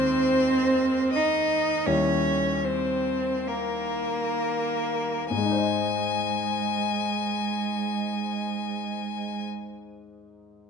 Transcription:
0.00 1.83 D#2 medium
0.00 1.83 G#3 soft
0.00 1.17 C4 medium
0.00 1.83 D#4 soft
0.00 1.13 C5 medium
0.00 1.83 C5 soft
1.13 1.87 D#4 medium
1.13 1.88 D#5 medium
1.86 5.27 D#2 medium
1.86 5.27 G3 soft
1.86 2.66 C#4 medium
1.86 5.27 E4 soft
1.86 2.65 C#5 medium
1.86 5.28 C#5 soft
2.63 3.49 C4 medium
2.63 3.49 C5 medium
3.48 5.31 A#3 medium
3.48 5.31 A#4 medium
5.31 9.43 G#2 soft
5.31 9.44 G#3 medium
5.31 9.44 G#5 medium
5.37 9.49 G#3 soft
5.45 9.57 D#4 soft
5.52 9.64 C5 soft
5.58 9.70 D#5 soft

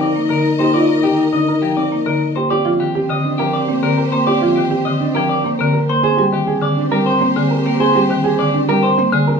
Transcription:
0.00 0.20 C4 medium
0.00 2.32 D#4 medium
0.00 2.32 A#4 medium
0.00 0.20 D5 medium
0.00 2.32 D#5 medium
0.16 0.35 A#3 medium
0.29 0.49 D3 medium
0.29 0.49 A#4 medium
0.29 0.50 A#4 medium
0.59 0.79 A#3 medium
0.59 0.79 G4 medium
0.59 0.73 C5 medium
0.74 0.94 F4 medium
0.74 0.93 D5 medium
1.03 1.23 D#3 medium
1.03 1.23 G4 medium
1.33 1.52 D3 medium
1.33 1.53 D4 medium
1.33 1.52 D#5 medium
1.48 1.67 A#4 medium
1.62 1.82 F3 medium
1.62 1.82 G4 medium
1.77 1.97 C4 medium
1.77 1.96 D5 medium
1.92 2.11 A#3 medium
2.06 2.26 D3 medium
2.06 2.26 A#4 medium
2.35 2.55 A#3 medium
2.35 2.49 G4 medium
2.35 2.50 C5 medium
2.50 5.78 C4 medium
2.50 2.70 G4 loud
2.50 5.86 G4 medium
2.50 5.85 C5 medium
2.50 2.70 D5 medium
2.65 2.85 F3 medium
2.65 2.85 F4 medium
2.80 2.99 D#3 medium
2.80 2.99 G4 medium
2.95 3.14 G4 medium
3.09 3.29 D3 medium
3.09 3.29 D#5 medium
3.25 3.44 D4 medium
3.38 3.58 F3 medium
3.38 3.58 G4 medium
3.38 3.58 A#4 medium
3.53 3.73 D5 medium
3.68 3.88 A#3 medium
3.68 3.88 C4 medium
3.83 4.02 D3 medium
3.83 4.02 A#4 loud
3.98 4.17 A#4 medium
4.12 4.32 A#3 medium
4.12 4.26 C5 medium
4.27 4.47 G4 loud
4.27 4.46 D5 medium
4.41 4.62 F3 medium
4.41 4.61 F4 medium
4.56 4.76 D#3 medium
4.56 4.76 G4 medium
4.71 4.90 G4 medium
4.85 5.06 D3 medium
4.85 5.05 D#5 medium
5.00 5.20 D4 medium
5.15 5.35 F3 medium
5.15 5.34 G4 medium
5.15 5.35 A#4 medium
5.29 5.49 D5 medium
5.44 5.65 A#3 medium
5.44 5.64 C4 medium
5.59 5.79 D3 loud
5.59 5.79 A#4 loud
5.73 5.93 A#4 medium
5.89 6.08 A#3 medium
5.89 6.03 C5 medium
6.03 9.38 C4 medium
6.03 9.39 G4 medium
6.03 6.23 G#4 loud
6.03 6.23 C5 medium
6.03 9.39 C5 medium
6.17 6.38 G3 medium
6.17 6.37 G4 medium
6.33 6.52 D#3 medium
6.33 6.53 G4 medium
6.47 6.67 G#4 medium
6.62 6.82 D3 medium
6.62 6.82 D5 medium
6.77 6.96 D4 medium
6.91 7.11 G3 medium
6.91 7.11 G4 medium
6.91 7.11 A#4 medium
7.06 7.26 C5 medium
7.21 7.41 A#3 medium
7.21 7.41 C4 medium
7.36 7.55 D3 loud
7.36 7.55 G#4 loud
7.51 7.70 A#4 medium
7.66 7.85 A#3 medium
7.66 7.85 A#4 medium
7.80 7.99 G#4 loud
7.80 8.00 C5 medium
7.95 8.15 G3 medium
7.95 8.14 G4 medium
8.09 8.29 D#3 medium
8.09 8.29 G4 medium
8.24 8.44 G#4 loud
8.39 8.59 D3 medium
8.39 8.58 D5 medium
8.54 8.73 D4 medium
8.69 8.88 G3 medium
8.69 8.88 G4 loud
8.69 8.88 A#4 loud
8.83 9.02 C5 medium
8.98 9.17 A#3 medium
8.98 9.17 C4 medium
9.12 9.32 D3 loud
9.12 9.32 G#4 loud
9.27 9.40 A#4 medium

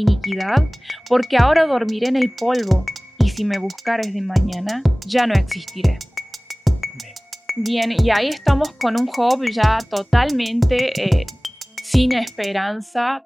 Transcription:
0.07 kick loud
0.07 closed hi-hat medium
0.24 closed hi-hat soft
0.24 claves medium
0.32 claves medium
0.40 closed hi-hat medium
0.40 claves soft
0.49 claves soft
0.57 kick loud
0.57 closed hi-hat soft
0.73 closed hi-hat medium
0.90 closed hi-hat soft
0.90 claves medium
1.06 closed hi-hat medium
1.23 closed hi-hat soft
1.23 claves soft
1.39 kick loud
1.39 closed hi-hat medium
1.56 claves medium
1.89 closed hi-hat soft
2.05 closed hi-hat medium
2.22 claves medium
2.38 closed hi-hat medium
2.55 closed hi-hat soft
2.59 closed hi-hat soft
2.63 closed hi-hat soft
2.67 closed hi-hat soft
2.71 kick loud
2.71 closed hi-hat medium
2.88 closed hi-hat soft
2.88 claves medium
2.96 closed hi-hat medium
3.21 kick loud
3.21 closed hi-hat soft
3.37 closed hi-hat medium
3.54 closed hi-hat soft
3.54 claves medium
3.70 closed hi-hat medium
3.78 closed hi-hat soft
3.87 claves soft
4.03 closed hi-hat medium
4.36 kick medium
4.36 closed hi-hat medium
4.53 closed hi-hat soft
4.69 closed hi-hat medium
4.85 kick loud
5.02 closed hi-hat medium
5.18 closed hi-hat soft
5.35 kick loud
5.35 closed hi-hat medium
5.51 closed hi-hat soft
5.51 claves medium
5.68 closed hi-hat medium
5.84 kick medium
5.84 closed hi-hat soft
6.01 closed hi-hat medium
6.17 closed hi-hat soft
6.17 claves medium
6.34 closed hi-hat medium
6.50 closed hi-hat soft
6.50 claves soft
6.67 kick loud
6.67 closed hi-hat medium
6.83 claves medium
7.00 closed hi-hat medium
7.16 closed hi-hat soft
7.33 closed hi-hat medium
7.49 claves medium
7.66 closed hi-hat medium
7.82 closed hi-hat soft
7.99 kick loud
7.99 closed hi-hat medium
8.15 closed hi-hat soft
8.15 claves medium
8.32 closed hi-hat medium
8.48 kick medium
8.48 closed hi-hat soft
8.65 closed hi-hat medium
8.81 closed hi-hat soft
8.81 claves medium
8.98 closed hi-hat medium
9.14 closed hi-hat soft
9.14 claves soft
9.31 closed hi-hat medium
9.47 claves medium
9.64 kick loud
9.64 closed hi-hat medium
9.80 closed hi-hat soft
9.96 closed hi-hat medium
10.13 kick loud
10.29 closed hi-hat medium
10.46 closed hi-hat soft
10.62 kick loud
10.62 closed hi-hat medium
10.79 closed hi-hat soft
10.79 claves medium
10.95 closed hi-hat medium
11.12 kick medium
11.12 closed hi-hat soft
11.28 closed hi-hat medium
11.45 closed hi-hat soft
11.45 claves medium
11.61 closed hi-hat medium
11.78 closed hi-hat soft
11.78 claves soft
11.94 kick loud
11.94 closed hi-hat medium
12.11 claves medium
12.27 closed hi-hat medium
12.44 closed hi-hat soft

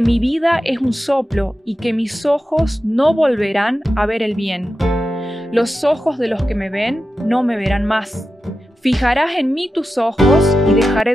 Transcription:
0.04 0.30 A2 medium
0.04 0.31 E3 medium
0.04 kick medium
0.52 0.78 A2 soft
0.52 0.79 E3 soft
0.84 1.10 A2 soft
0.84 1.11 E3 soft
1.30 1.57 A2 medium
1.30 1.58 E3 medium
1.30 kick medium
1.79 2.05 A2 soft
1.79 2.06 E3 soft
2.10 2.36 A2 soft
2.10 2.38 E3 soft
2.57 2.83 D3 soft
2.57 2.85 A3 medium
2.57 kick medium
3.05 3.31 D3 soft
3.05 3.33 A3 soft
3.37 3.63 D3 soft
3.37 3.64 A3 medium
3.85 4.11 D3 medium
3.85 4.12 A3 medium
3.85 kick medium
4.31 4.57 D3 soft
4.31 4.59 A3 soft
4.63 4.79 D3 soft
4.63 4.80 A3 soft
4.79 5.58 F3 medium
4.79 5.60 C4 medium
4.79 5.60 F4 medium
4.79 5.61 A4 medium
4.79 kick medium
5.59 5.85 F3 soft
5.59 5.86 C4 soft
5.92 6.17 F3 soft
5.92 6.18 C4 medium
6.39 6.64 F3 medium
6.39 6.66 C4 medium
6.39 kick medium
6.86 7.12 F3 soft
6.86 7.13 C4 medium
7.17 7.43 F3 soft
7.17 7.45 C4 soft
7.66 7.91 G2 medium
7.66 7.92 D3 medium
7.66 7.93 G3 medium
7.66 kick loud
8.13 8.38 G2 soft
8.13 8.39 D3 medium
8.13 8.40 G3 soft
8.44 8.70 G2 medium
8.44 8.70 D3 medium
8.44 8.71 G3 medium
8.93 kick medium
8.93 snare medium
10.18 10.63 G1 medium
10.18 10.66 G2 medium
10.18 10.66 D3 medium
10.18 10.67 G3 medium
10.18 10.67 B3 medium
10.18 11.00 B3 medium
10.18 10.66 D4 medium
10.18 10.65 G4 medium
10.18 kick loud
10.18 crash medium
10.50 11.00 D4 soft
10.66 11.00 G1 medium
10.66 11.00 G3 soft
10.66 11.00 B3 soft
10.66 11.00 D4 medium
10.66 11.00 G4 medium
10.82 11.00 B3 medium
10.82 11.00 G4 medium
10.82 clap medium

